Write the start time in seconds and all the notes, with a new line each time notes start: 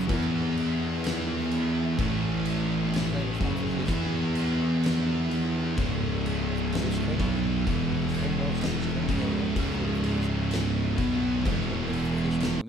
0.08 E2 E3 B3 E4, kick, crash
0.57 crash
1.04 snare, crash
1.51 crash
1.97 A1 A2 E3 A3, kick, crash
2.46 crash
2.94 snare, crash
3.40 F#1 F#2 C#3 F#3, kick, crash
3.87 E2 E3 B3 E4, kick, crash
4.35 crash
4.83 snare, crash
5.31 crash
5.77 C#1 C#2 G#2 C#3, kick, crash
6.26 crash
6.73 snare, crash
7.18 B1 B2 F#3 B3, kick, crash
7.66 E1 E2 B2 E3, kick, crash
8.14 crash
8.61 snare, crash
9.08 C#1 C#2 G#2 C#3, kick, crash
9.55 C#1 C#2 G#2 C#3, kick, crash
10.04 crash
10.51 snare, crash
10.97 B1 B2 F#3 B3, kick, crash
11.45 E1 E2 B2 E3, kick, crash
11.93 crash
12.40 snare, crash